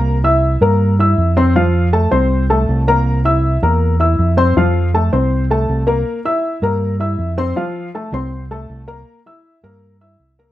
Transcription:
X:1
M:4/4
L:1/8
Q:1/4=160
K:F
V:1 name="Upright piano"
[B,Bb] [Eee']2 [B,Bb]2 [Eee']2 [Ccc'] | [F,Ff]2 [A,Aa] [Ccc']2 [A,Aa]2 [B,Bb]- | [B,Bb] [Eee']2 [B,Bb]2 [Eee']2 [Ccc'] | [F,Ff]2 [A,Aa] [Ccc']2 [A,Aa]2 [B,Bb]- |
[B,Bb] [Eee']2 [B,Bb]2 [Eee']2 [Ccc'] | [F,Ff]2 [A,Aa] [Ccc']2 [A,Aa]2 [B,Bb]- | [B,Bb] [Eee']2 [B,Bb]2 [Eee']2 [B,Bb] |]
V:2 name="Fingered electric bass" clef=bass
C,,3 G,,3 F,,2- | F,,3 C,,3 C,,2- | C,,3 E,,3 F,,2 | F,,3 C,,3 C,,2 |
z3 G,,3 F,,2 | z3 C,,3 C,,2 | z3 G,,3 C,,2 |]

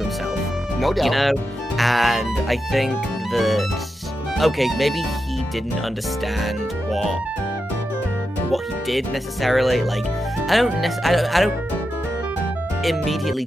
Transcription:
X:1
M:4/4
L:1/16
Q:"Swing" 1/4=180
K:Dphr
V:1 name="Violin"
d12 z4 | z2 a2 b2 =b2 c'2 b2 _b2 a2 | g2 _a2 =a2 =b2 ^c'2 =e'2 z4 | z2 g2 a2 b2 a6- a z |
[K:Dm] z16 | z16 | z16 | z16 |
z16 | z16 |]
V:2 name="Clarinet"
z16 | z16 | z16 | z16 |
[K:Dm] z8 A2 B2 c2 A2 | (3B2 d2 g2 b2 a2 g2 f2 d2 c2 | B2 D2 F2 B4 z6 | A2 B2 c2 d2 e2 g2 a2 ^f2 |
g2 f2 e2 d2 ^c2 B2 A2 ^G2 | B2 G2 g2 e2 f2 e2 d2 c2 |]
V:3 name="Steel-string acoustic guitar"
[D,F,B,DG]2 z2 [D,F,B,DG]2 z2 [D,F,B,DG]2 z2 [D,F,B,DG]2 z2 | [D,G,B,EG]2 z2 [D,G,B,EG]2 z2 [D,G,B,EG]2 z2 [D,G,B,EG]2 z2 | [=E,G,^C=EA]2 z2 [E,G,CEA]2 z2 [E,G,CEA]2 z2 [E,G,CEA]2 z2 | [D,A,D^FA]2 z2 [D,A,DFA]2 z2 [D,A,DFA]2 z2 [D,A,DFA]2 z2 |
[K:Dm] [D,F,CDA]2 z2 [D,F,CDA]2 z2 [D,F,CDA]2 z2 [D,F,CDA]2 z2 | [E,G,DEB]2 z2 [E,G,DEB]2 z2 [E,G,DEB]2 z2 [E,G,DEB]2 z2 | [D,F,B,DG]2 z2 [D,F,B,DG]2 z2 [D,F,B,DG]2 z2 [D,F,B,DG]2 z2 | [D,G,DEA]2 z2 [D,G,DEA]2 z2 [D,G,DEA]2 z2 [D,G,DEA]2 z2 |
[E,G,^CEA]2 z2 [E,G,CEA]2 z2 [E,G,CEA]2 z2 [E,G,CEA]2 z2 | [D,F,B,DG]2 z2 [D,F,B,DG]2 z2 [D,F,B,DG]2 z2 [D,F,B,DG]2 z2 |]
V:4 name="Steel-string acoustic guitar"
[D,F,B,DG]2 [B,DG]2 [D,F,B,DG]2 z2 [D,F,B,DG]2 z2 [D,F,B,DG]2 z2 | [D,G,B,EG]2 [B,EG]2 [D,G,B,EG]2 z2 [D,G,B,EG]2 z2 [D,G,B,EG]2 z2 | [^C,=E,A,^CG]2 [A,CG]2 [C,E,A,CG]2 z2 [C,E,A,CG]2 z2 [C,E,A,CG]2 z2 | [D,^F,A,D^F]2 [A,DF]2 [D,F,A,DF]2 z2 [D,F,A,DF]2 z2 [D,F,A,DF]2 z2 |
[K:Dm] [D,F,CDA]2 z2 [D,F,CDA]2 z2 [D,F,CDA]2 z2 [D,F,CDA]2 [CDA]2 | [E,B,DG]2 z2 [E,B,DG]2 z2 [E,B,DG]2 z2 [E,B,DG]2 [B,DG]2 | [D,F,B,DG]2 z2 [D,F,B,DG]2 z2 [D,F,B,DG]2 z2 [D,F,B,DG]2 [B,DG]2 | [D,G,DEA]2 z2 [D,G,DEA]2 z2 [D,G,DEA]2 z2 [D,G,DEA]2 [DEA]2 |
[E,G,^CEA]2 z2 [E,G,CEA]2 z2 [E,G,CEA]2 z2 [E,G,CEA]2 [CEA]2 | [D,F,B,DG]2 z2 [D,F,B,DG]2 z2 [D,F,B,DG]2 z2 [D,F,B,DG]2 [B,DG]2 |]
V:5 name="Upright bass" clef=bass
G,,,4 F,,,4 G,,,4 A,,,4 | G,,,4 B,,,2 z2 C,,4 D,,4 | A,,4 ^F,,4 G,,4 =E,,4 | D,,4 E,,4 D,,4 C,,4 |
[K:Dm] D,,4 A,,,4 C,,4 D,,4 | E,,4 F,,2 z2 G,,4 A,,4 | G,,4 E,,4 D,,4 G,,,4 | A,,,4 B,,,4 A,,,4 G,,,4 |
A,,,4 B,,,2 z2 A,,,4 ^C,,4 | D,,4 E,,4 F,,4 G,,4 |]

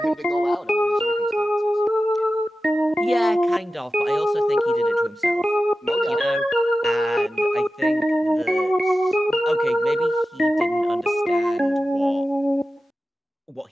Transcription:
X:1
M:4/4
L:1/8
Q:"Swing" 1/4=186
K:Bbm
V:1 name="Tonewheel organ"
E F2 z A2 B2 | A3 =A4 z | E2 F4 z2 | A4 B3 z |
F A2 z B2 d2 | B2 B2 A A2 z | E E3 G2 G2 | A B6 z |
E F3 A F2 D- | D6 z2 |]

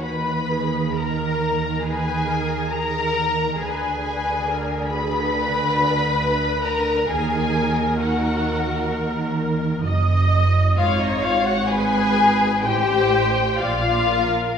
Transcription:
X:1
M:4/4
L:1/16
Q:1/4=67
K:Ebm
V:1 name="Violin section"
c'4 b4 a4 b4 | a6 c'8 b2 | a4 g6 z6 | f e f g a4 =g4 f4 |]
V:2 name="Viola section"
c2 A2 B4 c2 B2 A2 B2 | c2 c2 B2 A2 c8 | B12 e4 | d4 c4 =c4 =d2 B2 |]
V:3 name="Violin section"
c4 B4 A4 B4 | A6 c8 B2 | A4 G6 z6 | F E F G A4 =G4 F4 |]
V:4 name="Cello section" clef=bass
E,16 | =D,16 | E,12 G,,4 | A,,8 =A,,4 B,,4 |]
V:5 name="Double bass section" clef=bass
E,,16 | =D,,16 | E,,12 G,,,4 | A,,,8 =A,,,4 B,,,4 |]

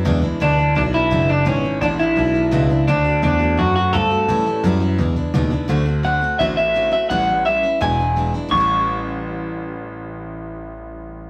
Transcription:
X:1
M:4/4
L:1/8
Q:1/4=170
K:Amix
V:1 name="Clean electric guitar"
z2 D2 D E2 D | C2 D E4- E | D2 D2 F F A2- | A2 z6 |
z2 f2 e e2 e | f2 e2 ^g3 z | c'8- | c'8 |]
V:2 name="Steel-string acoustic guitar"
[E,,B,,E,^G,DE] [E,G,DE] [E,,B,,E,G,DE] [E,G,DE] [E,G,DE] [E,G,DE] [E,,B,,E,G,DE] [E,G,DE] | [E,,B,,E,^G,DE] [E,G,DE] [E,,B,,E,G,DE] [E,G,DE] [E,G,DE] [E,G,DE] [E,,B,,E,G,DE] [E,G,DE] | [D,A,=CF] [A,CF] [D,A,CF] [A,CF] [D,A,CF] [A,CF] [D,A,CF] [A,CF] | [A,,E,G,CE] [G,CE] [A,,E,G,CE] [G,CE] [E,^G,DE] [E,G,DE] [E,,B,,E,G,DE] [E,G,DE] |
[D,A,=CF] [A,CF] [D,A,CF] [A,CF] [D,A,CF] [A,CF] [D,A,CF] [A,CF] | [A,,E,G,CE] [G,CE] [E,G,CE] [G,CE] [E,,B,,E,^G,DE] [E,G,DE] [E,G,DE] [E,G,DE] | [A,,E,G,CE]8- | [A,,E,G,CE]8 |]
V:3 name="Grand piano" clef=bass
E,, E,, D,,2 B,,,2 F,,,2 | ^G,,,2 A,,,2 B,,,2 C,,2 | D,,2 E,,2 F,,2 G,,2 | A,,2 F,,2 E,, E,, ^D,, D,, |
D,,4 A,,,4 | A,,,4 E,,,4 | A,,,8- | A,,,8 |]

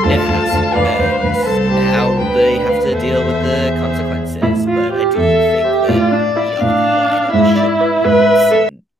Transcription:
X:1
M:6/8
L:1/16
Q:3/8=83
K:Am
V:1 name="Violin"
a6 f6 | a6 g4 f2 | e8- e2 z2 | z4 c2 z4 c2 |
z4 f2 z4 f2 | z4 d2 z4 d2 |]
V:2 name="Violin"
A2 A2 A2 B2 B2 B2 | c6 B6 | A6 ^G4 z2 | z6 e6 |
d6 f6 | e2 d2 B2 e6 |]
V:3 name="Viola"
F6 d2 c2 B2 | A2 G2 A2 B6 | c8- c z3 | E2 F2 G2 A4 G2 |
F2 D2 E2 D6 | E6 B4 A2 |]
V:4 name="Cello" clef=bass
D,,2 D,,2 D,,2 D,,2 D,,2 D,,2 | C,,6 D,,6 | E,,8- E,,2 z2 | A,,6 E,,6 |
A,,6 A,,6 | ^G,,6 G,,6 |]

